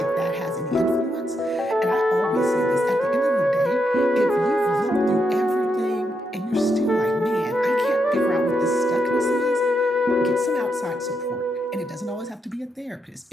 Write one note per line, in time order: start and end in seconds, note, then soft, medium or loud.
0.00 0.32 C#5 medium
0.71 0.98 B3 medium
0.71 0.98 E4 medium
0.71 0.99 F#4 medium
0.71 0.99 G4 medium
0.71 1.00 E5 loud
1.39 1.58 B4 medium
1.39 1.58 E5 medium
1.59 1.70 C#5 medium
1.59 1.70 G5 medium
1.71 2.38 A4 loud
1.71 1.90 E5 medium
1.71 1.90 A5 medium
1.92 2.23 F#5 medium
1.92 2.22 B5 medium
2.24 2.55 G5 medium
2.24 2.54 C#6 medium
2.33 2.75 B3 medium
2.33 2.75 E4 medium
2.33 2.76 F#4 medium
2.33 2.76 G4 medium
2.33 3.02 B4 loud
2.33 2.77 C#5 medium
3.00 3.67 C#5 loud
3.66 4.31 B4 loud
3.94 4.36 B3 medium
3.94 4.36 C#4 medium
3.94 4.37 F4 medium
3.94 4.37 G#4 medium
3.98 4.38 C#5 medium
4.30 4.91 G#4 medium
4.89 5.17 A3 medium
4.89 5.18 C#4 medium
4.89 5.18 E4 medium
4.89 4.96 F4 medium
4.94 5.19 F#4 medium
4.94 6.23 F#4 medium
4.94 5.20 C#5 medium
6.53 6.94 A3 medium
6.53 6.95 D#4 medium
6.53 6.95 F4 medium
6.53 6.96 G4 medium
6.57 6.96 D5 medium
6.88 7.17 A4 medium
7.20 7.54 A4 medium
7.52 7.86 B4 loud
7.84 8.06 C#5 medium
8.05 8.16 D5 medium
8.14 9.07 B3 medium
8.14 9.07 E4 medium
8.14 9.08 F#4 medium
8.14 9.08 G4 medium
8.14 8.49 C#5 medium
8.14 9.09 C#5 medium
8.48 12.03 B4 medium
9.11 9.37 B3 medium
9.11 9.37 E4 medium
9.11 9.38 F#4 medium
9.11 9.38 G4 medium
9.11 9.39 A4 medium
10.07 10.33 B3 medium
10.07 10.34 E4 medium
10.07 10.34 F#4 medium
10.07 10.35 G4 medium
10.07 10.35 C#5 medium